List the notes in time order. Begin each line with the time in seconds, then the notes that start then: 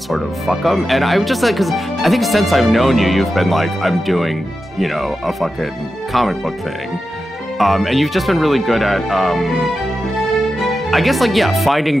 0.09 E2 C3 G3 C4 E4 C5
0.37 D3 D5
0.63 F2 E3 A3 C4 A4 E5
0.91 F3 F5
1.17 F2 D3 A3 D4 F4 A4 D5
1.44 F3 F5
1.70 G3 B3 D4 D5 G5
1.97 A3 A5
2.22 F2 F3 A3 D4 D5 F5
2.63 D3 D5
2.76 E2 E3 G3 E4 C5 E5
3.17 F3 F5
3.31 G2 G3 D4 G4 B4 G5
4.16 D4 D5
4.44 C2 E4 E5 G5
4.72 G3 E4 F4 F5
4.99 B1
5.26 G3 D4 G4 G5
5.52 C2 E4 E5 A5
5.79 G3 C4
5.94 A4 A5
6.06 G1 G4 G5
6.33 G3 C4 G4 G5
6.59 F2 A4 F5 A5
6.86 F3 C4 A#4 A#5
7.12 E2 G5
7.39 G3 C4 C5 A#5 C6
7.65 F2 A4 A5
7.91 F3 C4
8.06 D5 D6
8.18 C2 C5 G5 C6
8.44 F3 C4 A4 A5
8.71 C2 G4 G5
8.97 E3 C4 A4 A5
9.24 C2 F5
9.49 F3 C4 B4 B5
9.76 C2 G4 E5 G5
10.03 G3 E4 A4 A5
10.30 D2 F5
10.57 G3 F4 B4 G5 B5
10.84 E2 A4 A5
11.12 C4 E4 G4 G5
11.40 G2 E4 E5 G5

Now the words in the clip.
sort of fuck them and I would just like cuz I think since I've known you you've been like I'm doing, you know, a fucking comic book thing. Um and you've just been really good at um I guess like yeah, finding